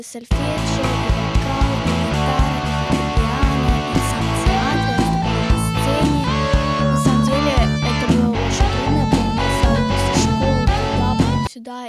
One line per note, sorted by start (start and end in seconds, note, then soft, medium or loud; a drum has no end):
0.31 0.49 A1 medium
0.31 0.57 A2 medium
0.31 0.58 E3 medium
0.31 0.59 A3 medium
0.31 0.58 C#4 medium
0.31 0.58 E4 medium
0.31 kick medium
0.31 open hi-hat soft
0.57 0.75 A1 medium
0.57 0.82 A2 medium
0.57 0.83 E3 medium
0.57 0.84 A3 medium
0.57 0.84 C#4 medium
0.57 0.84 E4 medium
0.57 open hi-hat medium
0.83 1.01 A1 medium
0.83 1.08 A2 medium
0.83 1.09 E3 medium
0.83 1.10 A3 medium
0.83 1.10 C#4 medium
0.83 1.10 E4 medium
0.83 cross-stick medium
0.83 open hi-hat medium
1.09 1.27 A1 medium
1.09 1.34 A2 medium
1.09 1.35 E3 medium
1.09 1.36 A3 medium
1.09 1.35 C#4 medium
1.09 1.36 E4 medium
1.09 kick medium
1.09 open hi-hat soft
1.35 1.53 A1 medium
1.35 1.61 A2 medium
1.35 1.61 E3 medium
1.35 1.62 A3 loud
1.35 1.62 C#4 loud
1.35 1.62 E4 medium
1.35 kick loud
1.35 open hi-hat medium
1.61 1.79 A1 medium
1.61 1.86 A2 medium
1.61 1.86 E3 medium
1.61 1.88 A3 medium
1.61 1.87 C#4 medium
1.61 1.87 E4 medium
1.61 kick medium
1.61 open hi-hat medium
1.85 2.04 E2 medium
1.85 2.11 A2 medium
1.85 2.11 E3 medium
1.85 2.12 A3 medium
1.85 2.12 C#4 medium
1.85 2.12 E4 medium
1.85 cross-stick medium
1.85 open hi-hat medium
2.11 2.30 D2 medium
2.11 2.37 D3 medium
2.11 2.37 A3 medium
2.11 2.38 D4 medium
2.11 2.38 F#4 medium
2.11 open hi-hat soft
2.38 2.57 D2 medium
2.38 2.63 D3 medium
2.38 2.63 A3 medium
2.38 2.64 D4 medium
2.38 2.64 F#4 medium
2.38 kick loud
2.38 open hi-hat medium
2.63 2.82 D2 medium
2.63 2.89 D3 medium
2.63 2.89 A3 medium
2.63 2.90 D4 medium
2.63 2.90 F#4 medium
2.63 open hi-hat soft
2.90 3.08 D2 medium
2.90 3.14 D3 medium
2.90 3.14 A3 medium
2.90 3.15 D4 medium
2.90 3.15 F#4 medium
2.90 snare loud
2.90 open hi-hat medium
3.15 3.35 D2 medium
3.15 3.41 D3 medium
3.15 3.41 A3 medium
3.15 3.42 D4 medium
3.15 3.42 F#4 medium
3.15 kick medium
3.15 open hi-hat soft
3.42 3.78 D2 medium
3.42 3.66 D3 medium
3.42 3.66 A3 medium
3.42 3.66 D4 medium
3.42 3.67 F#4 medium
3.42 kick loud
3.42 open hi-hat medium
3.67 3.92 D3 medium
3.67 3.92 A3 medium
3.67 3.92 D4 medium
3.67 3.92 F#4 medium
3.67 kick medium
3.67 open hi-hat soft
3.93 4.12 G#1 medium
3.93 4.18 D3 medium
3.93 4.17 A3 medium
3.93 4.18 D4 medium
3.93 4.18 F#4 medium
3.93 snare loud
3.93 open hi-hat medium
4.17 4.37 A1 medium
4.17 4.43 A2 medium
4.17 4.44 E3 medium
4.17 4.44 A3 loud
4.17 4.44 C#4 medium
4.17 4.44 E4 medium
4.17 open hi-hat soft
4.45 4.63 A1 loud
4.45 4.70 A2 medium
4.45 4.70 E3 medium
4.45 4.70 A3 loud
4.45 5.20 G4 medium
4.45 kick medium
4.45 crash medium
4.71 4.88 A1 medium
4.71 4.95 A2 medium
4.71 4.95 E3 medium
4.97 5.15 A1 medium
4.97 5.21 A2 medium
4.97 5.21 E3 medium
4.97 snare loud
4.97 open hi-hat medium
5.22 5.40 A1 medium
5.22 5.48 A2 medium
5.22 5.49 E3 loud
5.22 5.49 A3 loud
5.22 6.30 A4 medium
5.50 5.67 A1 medium
5.50 5.73 A2 medium
5.50 5.74 E3 medium
5.50 kick loud
5.50 open hi-hat soft
5.74 5.93 A1 medium
5.74 5.99 A2 medium
5.74 6.00 E3 medium
5.74 6.00 A3 medium
6.00 6.18 C#2 medium
6.00 6.24 A2 medium
6.00 6.24 E3 medium
6.00 snare loud
6.00 open hi-hat soft
6.24 6.44 D2 medium
6.24 6.51 D3 medium
6.24 6.52 A3 medium
6.24 6.52 D4 medium
6.24 7.25 C#5 medium
6.52 6.70 D2 medium
6.52 6.77 D3 medium
6.52 6.77 A3 medium
6.52 6.78 D4 medium
6.52 kick medium
6.52 open hi-hat soft
6.78 6.96 D2 medium
6.78 7.02 D3 medium
6.78 7.02 A3 medium
7.05 7.22 D2 medium
7.05 7.28 D3 medium
7.05 7.29 A3 medium
7.05 snare loud
7.05 open hi-hat soft
7.28 7.49 D2 medium
7.28 7.55 D3 medium
7.28 7.55 A3 medium
7.28 7.55 D4 medium
7.28 8.03 D5 medium
7.56 7.74 D2 medium
7.56 7.80 D3 medium
7.56 7.80 A3 medium
7.56 kick loud
7.56 open hi-hat soft
7.82 8.00 D2 medium
7.82 8.07 D3 medium
7.82 8.07 A3 medium
7.82 8.07 D4 medium
8.08 8.25 E2 medium
8.08 8.32 D3 medium
8.08 8.32 A3 medium
8.08 snare loud
8.08 open hi-hat soft
8.33 8.52 F#1 medium
8.33 8.58 F#2 medium
8.33 8.58 C#3 medium
8.33 8.59 F#3 medium
8.33 8.59 A3 medium
8.33 8.59 C#4 medium
8.59 8.78 F#1 medium
8.59 8.84 F#2 medium
8.59 8.84 C#3 medium
8.59 8.85 F#3 medium
8.59 8.85 A3 medium
8.59 8.85 C#4 medium
8.59 9.39 A4 medium
8.59 kick medium
8.59 open hi-hat soft
8.86 9.03 F#1 medium
8.86 9.09 F#2 medium
8.86 9.10 C#3 medium
8.86 9.10 F#3 medium
8.86 9.10 A3 medium
9.11 9.29 F#1 medium
9.11 9.35 F#2 medium
9.11 9.35 C#3 medium
9.11 9.36 F#3 medium
9.11 9.36 A3 medium
9.11 snare loud
9.11 open hi-hat medium
9.37 9.54 F#1 medium
9.37 9.62 F#2 medium
9.37 9.62 C#3 medium
9.37 9.62 F#3 loud
9.37 9.63 A3 medium
9.37 9.63 C#4 loud
9.37 9.65 B4 medium
9.63 9.81 F#1 medium
9.63 9.87 F#2 medium
9.63 9.87 C#3 medium
9.63 9.88 F#3 medium
9.63 9.88 A3 medium
9.63 9.77 C#5 medium
9.63 kick loud
9.63 open hi-hat medium
9.76 10.14 B4 loud
9.90 10.07 F#1 medium
9.90 10.14 F#2 medium
9.90 10.14 C#3 medium
9.90 10.15 F#3 medium
9.90 10.15 A3 medium
9.90 10.15 C#4 loud
10.15 10.32 E1 medium
10.15 10.39 F#2 medium
10.15 10.39 C#3 medium
10.15 10.39 F#3 medium
10.15 10.39 A3 medium
10.15 10.63 A4 medium
10.15 snare medium
10.15 open hi-hat soft
10.41 10.58 F#1 medium
10.41 10.65 F#2 medium
10.41 10.65 C#3 medium
10.41 10.65 F#3 medium
10.41 10.65 A3 medium
10.67 10.84 F#1 medium
10.67 10.92 F#2 medium
10.67 10.92 C#3 medium
10.67 10.92 F#3 medium
10.67 10.93 A3 medium
10.67 10.93 C#4 medium
10.67 11.21 A4 medium
10.67 kick medium
10.67 open hi-hat soft
10.93 11.10 F#1 medium
10.93 11.17 F#2 medium
10.93 11.17 C#3 medium
10.93 11.17 F#3 medium
10.93 11.17 A3 medium
11.19 11.36 F#1 medium
11.19 11.43 F#2 medium
11.19 11.43 C#3 medium
11.19 11.42 F#3 medium
11.19 11.42 A3 medium
11.19 11.47 B4 medium
11.19 snare loud
11.19 open hi-hat soft